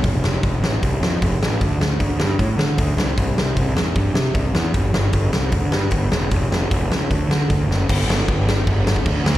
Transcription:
<<
  \new Staff \with { instrumentName = "Picked electric bass" } { \clef bass \time 4/4 \key c \lydian \tempo 4 = 153 f,,8 f,,8 f,,8 a,,8 c,8 f,8 f,,8 a,,8 | d,8 d,8 d,8 g,8 a,8 d8 d,8 c,8 | c,8 c,8 c,8 e,8 g,8 c8 c,8 e,8 | g,,8 g,,8 g,,8 c,8 d,8 g,8 g,,8 e,,8 |
eis,,8 eis,,8 eis,,8 cis,8 d,8 d8 d,8 fis,,8 | \key g \lydian g,,8 g,,8 g,,8 g,,8 g,,4 d,8 d,8 | }
  \new DrumStaff \with { instrumentName = "Drums" } \drummode { \time 4/4 <hho bd>8 sn8 <hho bd>8 sn8 <hho bd>8 sn8 <hho bd>8 sn8 | <hho bd>8 sn8 <hho bd>8 sn8 <hho bd>8 sn8 <hho bd>8 sn8 | <hho bd>8 sn8 <hho bd>8 sn8 <hho bd>8 sn8 <hho bd>8 sn8 | <hho bd>8 sn8 <hho bd>8 sn8 <hho bd>8 sn8 <hho bd>8 sn8 |
<hho bd>8 sn8 <hho bd>8 sn8 <hho bd>8 sn8 <hho bd>8 sn8 | <cymc bd>8 sn8 <cymc bd>8 sn8 <cymc bd>8 sn16 bd16 <cymc bd>8 sn8 | }
>>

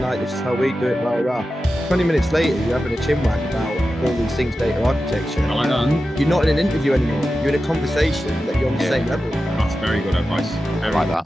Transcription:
<<
  \new Staff \with { instrumentName = "Clean electric guitar" } { \time 6/8 \key e \dorian \tempo 4. = 75 d''8 g'16 a'16 cis''16 b'16 d''8 g'16 a'16 g'16 e''16 | d''8 g'16 a'16 cis''16 b'16 e''8 g'16 a'16 g'16 e''16 | d''8 g'16 a'16 cis''16 b'16 e''8 g'16 a'16 g'16 e''16 | d''8 g'16 a'16 cis''16 b'16 d''8 fis'16 g'16 fis'16 d''16 |
d''8 g'16 a'16 cis''16 b'16 d''8 fis'16 g'16 fis'16 d''16 | cis''8 g'16 a'16 cis''16 b'16 e''8 g'16 a'16 g'16 e''16 | cis''8 g'16 a'16 cis''16 b'16 e''8 g'16 a'16 g'16 e''16 | }
  \new Staff \with { instrumentName = "Overdriven electric guitar" } { \time 6/8 \key e \dorian <d g b d'>8 <d g b d'>8 <d g b d'>8 <d g b d'>8 r8 <d g b d'>8 | <e g b e'>8 <e g b e'>8 <e g b e'>8 <e g b e'>8 r8 <e g b e'>8 | <e g b e'>8 <e g b e'>8 <e g b e'>8 <e g b e'>8 r8 <e g b e'>8 | <d a d' fis'>8 <d a d' fis'>8 <d a d' fis'>8 <d a d' fis'>8 r8 <d a d' fis'>8 |
<d a d' fis'>8 <d a d' fis'>8 <d a d' fis'>8 <d a d' fis'>8 r8 <d a d' fis'>8 | <e g cis' e'>8 <e g cis' e'>8 <e g cis' e'>8 <e g cis' e'>8 r8 <e g cis' e'>8 | <e g cis' e'>8 <e g cis' e'>8 <e g cis' e'>8 <e g cis' e'>8 r8 <e g cis' e'>8 | }
  \new Staff \with { instrumentName = "Clean electric guitar" } { \clef bass \time 6/8 \key e \dorian <g, g>8 g4 b,8 cis8 d8 | r2. | r2. | r2. |
r2. | r2. | r2. | }
  \new Staff \with { instrumentName = "Picked electric bass" } { \clef bass \time 6/8 \key e \dorian r2. | e,,16 r16 b,,16 r16 e,8. e,,8. e,,8 | e,,16 r16 b,,16 r16 e,8. e,,8. e,,8 | d,16 r16 a,,16 r16 d8. d,8. d,8 |
d,16 r16 a,,16 r16 d8. d,8. d,8 | a,,16 r16 e,16 r16 a,8. a,,8. a,,8 | a,,16 r16 e,16 r16 a,8. a,,8. a,,8 | }
  \new DrumStaff \with { instrumentName = "Drums" } \drummode { \time 6/8 r4. r4. | <cymc bd>8 cymr8 <bd cymr>8 <cymr sn>8 cymr8 cymr8 | <bd cymr>8 cymr8 <bd cymr>8 <cymr sn>8 cymr8 cymr8 | <bd cymr>8 cymr8 <bd cymr>8 <cymr sn>8 cymr8 cymr8 |
<bd cymr>8 cymr8 <bd cymr>8 <cymr sn>8 cymr8 cymr8 | <cymc bd>8 cymr8 <bd cymr>8 <cymr sn>8 cymr8 cymr8 | <bd cymr>8 cymr8 <bd cymr>8 <cymr sn>8 cymr8 cymr8 | }
>>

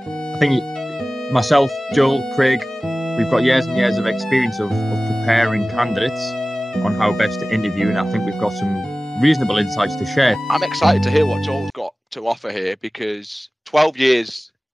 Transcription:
<<
  \new Staff \with { instrumentName = "Violin" } { \time 3/4 \key b \phrygian \tempo 4 = 62 fis''8. e''16 dis''8. e''16 fis''8. dis''16 | e''4. a''16 g''16 fis''8. e''16 | e''4 dis''4 e''16 g''16 fis''16 g''16 | fis''4. b''8 a''4 | }
  \new Staff \with { instrumentName = "Nylon-string guitar" } { \clef bass \time 3/4 \key b \phrygian dis4 <a b>4 <a b>4 | e4 <g b>4 <a, a c'>4 | b,4 <fis b>4 <fis b>4 | d4 <d c'>4 <g, d b>4 | }
>>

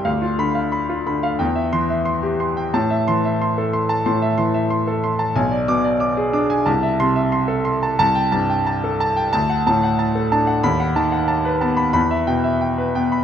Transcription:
<<
  \new Staff \with { instrumentName = "Grand piano" } { \time 4/4 \key a \minor \tempo 4 = 91 << { r8 b''8 r4. c'''8 r4 | r8 c'''8 r2. | r8 d'''8 r4. c'''8 r4 | \key a \dorian a''8 r4. a''8 r4. |
b''8 r4. b''8 r4. | } \\ { f''16 f'8 f''16 b''16 f'16 b''16 f''16 g''16 e''8 e''16 c'''16 g'16 c'''16 g''16 | a''16 e''8 e''16 c'''16 a'16 c'''16 a''16 c'''16 e''16 c'''16 e''16 c'''16 a'16 c'''16 a''16 | gis''16 d''8 d''16 d'''16 gis'16 d'''16 gis''16 a''16 e''8 e''16 c'''16 a'16 c'''16 a''16 | r16 g''16 a''16 g''16 a''16 a'16 a''16 g''16 r16 fis''16 a''16 fis''16 a''16 a'16 a''16 fis''16 |
r16 fis''16 a''16 fis''16 a''16 b'16 a''16 b''16 r16 e''16 g''16 e''16 g''16 b'16 g''16 b''16 | } >> }
  \new Staff \with { instrumentName = "Grand piano" } { \clef bass \time 4/4 \key a \minor d,8 d4 d8 e,8 e4 r8 | a,8 e4 r8 a,8 e4 r8 | b,,8 b,4 d'8 c,8 c4 r8 | \key a \dorian c,8 g,4 r8 d,8 a,4 d'8 |
dis,8 dis4 b8 e,8 b,4 b8 | }
>>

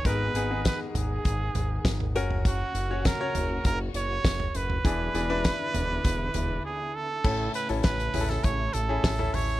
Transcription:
<<
  \new Staff \with { instrumentName = "Trumpet" } { \time 4/4 \key e \lydian \tempo 4 = 100 b'4 b'8 gis'2 r8 | fis'4 ais'4 ais'8 cis''4 b'8~ | b'2. gis'8 a'8~ | \key a \lydian a'8 b'8 b'8. a'16 cis''8 a'4 cis''8 | }
  \new Staff \with { instrumentName = "Grand piano" } { \time 4/4 \key e \lydian <b dis' ais'>8 <b dis' gis'>16 <b dis' gis'>4.~ <b dis' gis'>16 r4 <cis' fis' ais'>8~ | <cis' fis' ais'>8. <cis' fis' cis''>8 <cis' fis' cis''>4.~ <cis' fis' cis''>16 r4 | <d' e' gis'>8 <d' e' gis'>16 <d' e' b'>4.~ <d' e' b'>16 r4. | \key a \lydian <cis' e' a'>8. <cis' e' a'>8. <cis' e' gis' a'>4~ <cis' e' gis' a'>16 <cis' e' gis'>8 <cis' e' a'>8. | }
  \new Staff \with { instrumentName = "Grand piano" } { \clef bass \time 4/4 \key e \lydian gis,4. r2 r8 | r1 | e4. r2 r8 | \key a \lydian a,4. r2 r8 | }
  \new Staff \with { instrumentName = "String section" } { \time 4/4 \key e \lydian <dis b gis'>2.~ <dis b gis'>8 <ais, cis fis'>8~ | <ais, cis fis'>1 | <d b e'>1 | \key a \lydian <cis a e'>1 | }
  \new Staff \with { instrumentName = "Analog synth bass" } { \clef bass \time 4/4 \key e \lydian gis,,8 gis,,8. r16 gis,,8 gis,,8 gis,,8 gis,,8 fis,,8~ | fis,,8 fis,,8. r16 fis,,8 fis,,8 fis,,8 fis,,8 fis,,8 | e,,8 e,,8. r16 e,,8 e,,8 e,,8 r4 | \key a \lydian a,,8 r16 a,,16 a,,8 a,,8 a,,8 a,,8 a,,8 a,,8 | }
  \new DrumStaff \with { instrumentName = "Drums" } \drummode { \time 4/4 <hh bd>8 hh8 <hh bd sn>8 <hh tomfh>8 <hh bd>8 <hh tomfh>8 <hh bd sn>16 tomfh16 hh16 tomfh16 | <hh bd>8 hh8 <hh bd sn>8 <hh tomfh>8 <hh bd>8 hh8 <hh bd sn>16 tomfh16 hh16 tomfh16 | <hh bd>8 hh8 <hh bd sn>8 <hh tomfh>8 <hh bd>8 <hh tomfh>8 r4 | <cymc bd>8 <hho hhp>16 hho16 <hho hhp bd sn>16 hhp16 <hho hhp tomfh>16 sn16 <hho hhp bd>8 <hho hhp>8 <hho hhp bd sn>16 tomfh16 <hho hhp tomfh>16 hho16 | }
>>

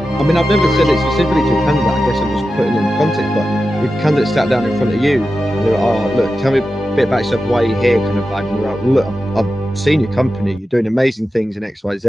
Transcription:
<<
  \new Staff \with { instrumentName = "Violin section" } { \time 12/8 \key g \phrygian \tempo 4. = 45 c'''4. bes''4. aes''4. f''4. | ees''4. d''2. r4. | }
  \new Staff \with { instrumentName = "Violin section" } { \time 12/8 \key g \phrygian <g' c''>2. <f' c''>4. <f' c''>4. | <g' b'>4. <g' b'>1~ <g' b'>16 r16 | }
  \new Staff \with { instrumentName = "Viola section" } { \time 12/8 \key g \phrygian << { ees'2 d'4 c'4. c'4. | d'4. d'1~ d'16 r16 | } \\ { g2. aes4. aes4. | g4. g1~ g16 r16 | } >> }
  \new Staff \with { instrumentName = "Cello section" } { \clef bass \time 12/8 \key g \phrygian c2. aes,2. | g,1~ g,4.~ g,16 r16 | }
  \new Staff \with { instrumentName = "Double bass section" } { \clef bass \time 12/8 \key g \phrygian c,2. aes,,2. | g,,1~ g,,4.~ g,,16 r16 | }
>>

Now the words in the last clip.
I mean, I've I'm never curious. said it specifically to a candidate. I guess I'm just putting in context. But if candidates sat down in front of you and they were, like, "Oh, look, tell me a bit about yourself. Why you're here?" Kind of vibe, and they're like, "Look, I've, I've seen your company. You're doing amazing things in X, Y, Z.